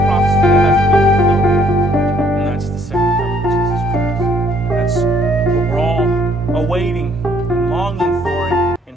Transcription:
Already playing: double bass G1, woodwind section D3 A#3 G4, flute G5
0.43 grand piano F4
0.93 grand piano G4
1.18 grand piano F4
1.44 grand piano F4
1.68 grand piano F4
1.94 grand piano D4
2.19 grand piano D4
2.93 double bass A#1, grand piano F4, flute A5
3.19 grand piano G4, flute A#5
3.44 grand piano F4, flute A5
3.69 flute G5
3.94 grand piano D4, flute F5
4.19 grand piano F4, flute G5
4.46 flute F5
4.70 grand piano G4, flute D#5
4.96 grand piano F4, flute D5
5.21 flute D#5
5.46 grand piano F4, flute F5
5.72 grand piano G4
5.98 grand piano F4
6.48 grand piano D4
6.74 grand piano F4
7.25 grand piano G4
7.50 grand piano F4
7.99 double bass F1, grand piano F4, flute A5
8.24 grand piano G4, flute A#5
8.51 grand piano F4, flute A5

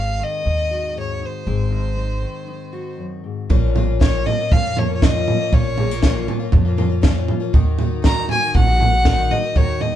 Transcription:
Already playing: upright bass G#1, steel-string acoustic guitar G#2 C4 D#4, fiddle F5
0.19 steel-string acoustic guitar D#3
0.23 fiddle D#5
0.44 upright bass D#2, steel-string acoustic guitar D#4
0.71 steel-string acoustic guitar F#4
0.95 steel-string acoustic guitar G#2
0.99 fiddle C#5
1.22 steel-string acoustic guitar D#4
1.26 fiddle C5
1.47 upright bass G#1, steel-string acoustic guitar G#2 C4
1.71 steel-string acoustic guitar D#4
1.97 steel-string acoustic guitar C4
2.22 steel-string acoustic guitar D#3
2.47 steel-string acoustic guitar D#4
2.73 steel-string acoustic guitar F#4
2.98 steel-string acoustic guitar F#2
3.24 steel-string acoustic guitar G#2
3.50 upright bass A#1, steel-string acoustic guitar A#2, twelve-string acoustic guitar A#2 F3 A#3 C#4 F4, kick, floor tom
3.75 twelve-string acoustic guitar F3 A#3 C#4 F4, steel-string acoustic guitar A#3, floor tom
4.00 twelve-string acoustic guitar A#2 F3 A#3 C#4 F4, steel-string acoustic guitar C#4, fiddle C#5, kick, snare, floor tom
4.26 twelve-string acoustic guitar F3 A#3 C#4 F4, steel-string acoustic guitar F4, fiddle D#5, floor tom
4.38 twelve-string acoustic guitar A#3 C#4 F4
4.52 upright bass F2, steel-string acoustic guitar A#3, fiddle F5, kick, floor tom
4.63 twelve-string acoustic guitar A#3 C#4 F4
4.76 twelve-string acoustic guitar F3 A#3 C#4 F4, steel-string acoustic guitar F3, fiddle C#5, floor tom
4.88 twelve-string acoustic guitar A#3 C#4 F4
4.95 fiddle C#5
5.01 twelve-string acoustic guitar A#2 F3 A#3 C#4 F4, steel-string acoustic guitar A#3, fiddle D#5, kick, snare, floor tom
5.28 steel-string acoustic guitar F3, floor tom
5.39 twelve-string acoustic guitar A#3 C#4 F4
5.52 upright bass A#1, twelve-string acoustic guitar A#2 F3 A#3 C#4 F4, steel-string acoustic guitar A#2, fiddle C#5, kick, floor tom
5.77 twelve-string acoustic guitar F3 A#3 C#4 F4, steel-string acoustic guitar G#3, floor tom
5.91 steel-string acoustic guitar A#3
6.03 twelve-string acoustic guitar A#2 F3 A#3 C#4 F4, steel-string acoustic guitar C#4, kick, snare, floor tom
6.27 twelve-string acoustic guitar F3 A#3 C#4 F4, steel-string acoustic guitar F4, floor tom
6.40 twelve-string acoustic guitar A#3 C#4 F4
6.52 upright bass F2, steel-string acoustic guitar A#3, kick, floor tom
6.65 twelve-string acoustic guitar A#3 C#4 F4
6.77 twelve-string acoustic guitar F3 A#3 C#4 F4, steel-string acoustic guitar F3, floor tom
6.90 twelve-string acoustic guitar A#3 C#4 F4
7.01 twelve-string acoustic guitar A#2 F3 A#3 C#4 F4, kick, snare, floor tom
7.06 steel-string acoustic guitar A#3
7.28 steel-string acoustic guitar F3, floor tom
7.40 twelve-string acoustic guitar A#3 C#4 F4
7.53 upright bass D#2, twelve-string acoustic guitar D#3 A#3 D#4 F#4, steel-string acoustic guitar D#3, kick, floor tom
7.78 twelve-string acoustic guitar D#3 A#3 D#4 F#4, steel-string acoustic guitar D#4, floor tom
8.02 twelve-string acoustic guitar D#3 A#3 D#4 F#4, steel-string acoustic guitar F#4, fiddle A#5, kick, snare, floor tom
8.28 twelve-string acoustic guitar D#3 A#3 F#4, steel-string acoustic guitar F#4, fiddle G#5, floor tom
8.41 twelve-string acoustic guitar A#3 D#4 F#4
8.55 upright bass A#1, steel-string acoustic guitar D#4, fiddle F#5, kick, floor tom
8.67 twelve-string acoustic guitar A#3 D#4 F#4
8.79 twelve-string acoustic guitar D#3 A#3 D#4 F#4, steel-string acoustic guitar A#3, floor tom
8.93 twelve-string acoustic guitar A#3 D#4 F#4
9.05 twelve-string acoustic guitar D#3 A#3 D#4 F#4, steel-string acoustic guitar D#4, kick, snare, floor tom
9.31 steel-string acoustic guitar A#3, fiddle D#5, floor tom
9.43 twelve-string acoustic guitar A#3 D#4 F#4
9.56 upright bass D#2, twelve-string acoustic guitar D#3 A#3 D#4 F#4, steel-string acoustic guitar D#3, fiddle C#5, kick, floor tom
9.80 twelve-string acoustic guitar D#3 A#3 D#4 F#4, steel-string acoustic guitar D#4, fiddle D#5, floor tom

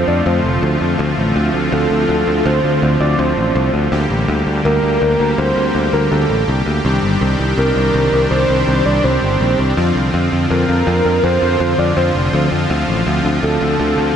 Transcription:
Already playing: supersaw synth D3 F3 A3 C4 F4
0.08 picked electric bass F2, soft synth lead D5
0.26 picked electric bass F2, soft synth lead C5
0.44 picked electric bass F1
0.63 picked electric bass D2
0.81 picked electric bass F2
0.99 picked electric bass D2, supersaw synth C4
1.18 picked electric bass A1
1.36 picked electric bass D2
1.54 picked electric bass D2
1.72 picked electric bass D2, soft synth lead A4
1.91 picked electric bass D2
2.09 picked electric bass D2
2.27 picked electric bass D2
2.46 picked electric bass D2, soft synth lead C5
2.64 picked electric bass D2
2.82 picked electric bass D2
3.00 picked electric bass D2, soft synth lead D5
3.19 picked electric bass D2, soft synth lead C5
3.37 picked electric bass A1
3.55 picked electric bass C2
3.74 picked electric bass D2
3.92 picked electric bass D2, supersaw synth G3 A#3 G4
4.10 picked electric bass A1
4.28 picked electric bass D2
4.47 picked electric bass D2
4.65 picked electric bass D2, soft synth lead A#4
4.84 picked electric bass D2
5.02 picked electric bass D2
5.20 picked electric bass D2
5.38 picked electric bass D2, soft synth lead C5
5.57 picked electric bass D2
5.75 picked electric bass D2
5.93 picked electric bass D2, soft synth lead A#4
6.12 picked electric bass D2, soft synth lead A4
6.30 picked electric bass A1
6.48 picked electric bass C2
6.66 picked electric bass D2
6.84 picked electric bass C2, supersaw synth D#3 G3 C4 D4
7.03 picked electric bass G1
7.21 picked electric bass C2
7.39 picked electric bass C2
7.58 picked electric bass C2, soft synth lead A#4
7.76 picked electric bass C2
7.94 picked electric bass C2
8.13 picked electric bass C2
8.31 picked electric bass C2, soft synth lead C5
8.49 picked electric bass C2
8.67 picked electric bass C2
8.86 picked electric bass C2, soft synth lead D5
9.04 picked electric bass C2, soft synth lead C5
9.22 picked electric bass G1
9.41 picked electric bass A#1
9.59 picked electric bass C2
9.77 picked electric bass F2, supersaw synth D3 F3 F4
9.96 picked electric bass C2
10.14 picked electric bass F2
10.32 picked electric bass F2
10.50 picked electric bass F2, soft synth lead A#4
10.69 picked electric bass F2
10.87 picked electric bass F2
11.05 picked electric bass F2
11.24 picked electric bass F2, soft synth lead C5
11.42 picked electric bass F2
11.60 picked electric bass F2
11.79 picked electric bass F2, soft synth lead D5
11.97 picked electric bass F2, soft synth lead C5
12.15 picked electric bass F1
12.33 picked electric bass D2
12.52 picked electric bass F2
12.70 picked electric bass D2, supersaw synth C4
12.88 picked electric bass A1
13.07 picked electric bass D2
13.25 picked electric bass D2
13.43 picked electric bass D2, soft synth lead A4
13.61 picked electric bass D2
13.80 picked electric bass D2
13.98 picked electric bass D2

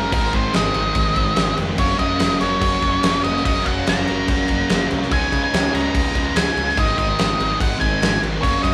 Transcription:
Already playing: distorted electric guitar C#3 G#3 C#4 D#4 G#4, overdriven electric guitar C#3 G#3 C#4 D#4, lead electric guitar A#4
0.11 picked electric bass G#1, distorted electric guitar G#2 D#3 G#3 C4 D#4 G#4, lead electric guitar A#4, kick, crash
0.32 picked electric bass G#1, distorted electric guitar G#3 C4 D#4 G#4, lead electric guitar C5, kick, crash
0.54 picked electric bass G#1, lead electric guitar D#5, snare, crash
0.73 picked electric bass G#1, distorted electric guitar G#2 D#3 G#3 C4 D#4 G#4, crash
0.95 picked electric bass G#1, kick, crash
1.15 picked electric bass G#1, distorted electric guitar G#3 C4 D#4 G#4, kick, crash
1.36 picked electric bass G#1, distorted electric guitar G#2 D#3 G#3 C4 D#4 G#4, snare, crash
1.57 picked electric bass F1, distorted electric guitar G#3 C4 D#4 G#4, crash
1.76 picked electric bass F#1, overdriven electric guitar F#2 C#3 A#3, distorted electric guitar F#3 C#4 F#4 A#4, lead electric guitar C#5, kick, crash
1.98 picked electric bass F#2, distorted electric guitar C#4 F#4 A#4, lead electric guitar D#5, kick, crash
2.20 picked electric bass F#1, snare, crash
2.40 picked electric bass F#1, distorted electric guitar C#4 F#4 A#4, lead electric guitar C#5, snare, crash
2.44 distorted electric guitar F#3
2.61 picked electric bass F#1, kick, crash
2.82 picked electric bass F#1, distorted electric guitar C#4 F#4 A#4, kick, crash
3.03 picked electric bass F#1, distorted electric guitar F#3 C#4 F#4 A#4, snare, crash
3.23 picked electric bass F#1, distorted electric guitar C#4 F#4 A#4, lead electric guitar D#5, crash
3.36 snare
3.44 picked electric bass F#1, overdriven electric guitar F#2 C#3 A#3, distorted electric guitar F#3 C#4 F#4 A#4, lead electric guitar D#5, kick, crash
3.64 picked electric bass F#1, distorted electric guitar C#4 F#4 A#4, lead electric guitar F#5, kick, crash
3.87 picked electric bass F#1, lead electric guitar A#5, snare, crash
4.07 picked electric bass F#1, distorted electric guitar F#3 C#4 F#4 A#4, crash
4.28 picked electric bass F#1, kick, crash
4.48 picked electric bass F#1, distorted electric guitar F#4 A#4, kick, crash
4.52 distorted electric guitar C#4
4.69 picked electric bass F#1, distorted electric guitar F#3 C#4 F#4 A#4, snare, crash
4.91 picked electric bass C2, distorted electric guitar C#4 F#4 A#4, crash
5.02 snare
5.11 picked electric bass C#2, distorted electric guitar C#3 G#3 C#4 D#4 G#4, lead electric guitar G#5, kick, crash
5.32 picked electric bass C#3, distorted electric guitar C#4 D#4 G#4, kick, crash
5.44 lead electric guitar G#5
5.53 picked electric bass C#2, snare, crash
5.73 picked electric bass C#2, distorted electric guitar G#3 C#4 D#4 G#4, lead electric guitar A#5, snare, crash
5.77 distorted electric guitar C#3
5.95 picked electric bass C#2, kick, crash
6.14 picked electric bass C#2, distorted electric guitar C#4 D#4 G#4, kick, crash
6.35 picked electric bass C#2, distorted electric guitar C#3 G#3 C#4 D#4 G#4, lead electric guitar G#5, snare, crash
6.55 picked electric bass C#2, distorted electric guitar C#4 D#4 G#4, crash
6.69 snare
6.75 picked electric bass G#1, distorted electric guitar G#2 D#3 G#3 C4 D#4 G#4, kick, crash
6.79 lead electric guitar D#5
6.97 picked electric bass G#1, distorted electric guitar G#3 C4 D#4 G#4, lead electric guitar D#5, kick, crash
7.19 picked electric bass G#1, snare, crash
7.38 picked electric bass G#1, distorted electric guitar D#3 G#3 C4 D#4 G#4, crash
7.43 distorted electric guitar G#2
7.60 picked electric bass G#1, lead electric guitar F#5, kick, crash
7.80 picked electric bass G#1, distorted electric guitar C4 D#4 G#4, lead electric guitar G#5, kick, crash
7.85 distorted electric guitar G#3
8.01 picked electric bass G#1, distorted electric guitar G#2 D#3 G#3 C4 D#4 G#4, snare, crash
8.22 picked electric bass G#1, distorted electric guitar G#3 C4 D#4 G#4, crash
8.42 picked electric bass F#1, distorted electric guitar F#2 C#3 F#3 A#3, lead electric guitar C#5, kick, crash
8.46 distorted electric guitar C#4 F#4
8.63 picked electric bass F#2, distorted electric guitar C#4 F#4, lead electric guitar D#5, kick, crash
8.67 distorted electric guitar F#3 A#3

